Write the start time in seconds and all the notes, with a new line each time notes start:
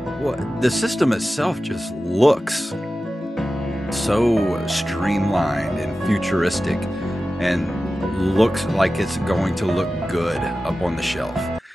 Already playing: B1
0.05 E2 B2 E3 G#3 B3 E4 B4
0.38 A1 E3 A3 C#4 E4 A4
0.56 A3 C#4 E4
0.72 A2 E3 A3 C#4 E4
1.23 A3 C#4 E4
1.39 A2 E3 A3 C#4 E4
1.71 E3 A3 C#4 E4
2.04 E3 A3 C#4 E4
2.36 E3 A3 C#4 E4
2.55 A3 C#4 E4
2.70 A2 E3 A3 C#4 E4 B4
3.02 E3 A3 C#4 E4 C#5
3.21 A3 C#4 E4
3.36 C#2 C#3 E3 G#3 C#4 E4 G#4 C#5
3.69 E3 G#3 C#4 E4
3.87 C#2 G#3 C#4 E4
4.03 C#3 E3 G#3 C#4 E4
4.21 G#3 C#4 E4
4.36 E2 E3 G#3 C#4 E4 D#5
4.53 G#3 C#4 E4
4.70 E5
4.87 G#3 C#4 E4
5.02 G#1 G#5
5.21 G#3 C#4 E4
5.35 C#3 E3 G#3 C#4 E4 E5
5.54 G#3 C#4 E4
5.68 F#1 F#3 A3 C#4 F#4 A4 D#5
6.00 F#2 C#3 F#3 A3 C#4 F#4 C#5
6.34 F#3 A3 C#4 F#4
6.52 F#1 F#3 A3 C#4 F#4
6.67 F#2 C#3 F#3 A3 C#4 F#4 C#5
6.86 F#3 A3 C#4 F#4
7.00 F#1 F#3 A3 C#4 F#4
7.18 F#3 A3 C#4 F#4
7.52 F#3 A3 C#4 F#4
7.68 C#2
7.85 F#3 A3 C#4 F#4
8.00 F#2 C#3 F#3 A3 C#4 F#4 B4
8.33 F#1 F#3 A3 C#4 F#4 C#5
8.68 E1 E2 B2 E3 G#3 B3 G#4 B4
9.01 E3 G#3 B3 G#4
9.20 E1 E3 G#3 B3 G#4
9.34 E2 B2 E3 G#3 B3 G#4
9.53 E3 G#3 B3 G#4
9.67 G#1 E3 G#3 B3 G#4 D#5
9.85 E3 G#3 B3 G#4
10.02 E5
10.20 E3 G#3 B3 G#4
10.36 B1 G#5
10.54 E3 G#3 B3 G#4
10.68 E2 B2 E3 G#3 B3 G#4
10.86 E3 G#3 B3 G#4
11.01 E3 G#3 B3 G#4
11.35 E1 E2 B2 E3 G#3 B3 G#4 C#5 E5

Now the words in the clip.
Well, the system itself just looks so streamlined and futuristic and looks like it's going to look good up on the shelf.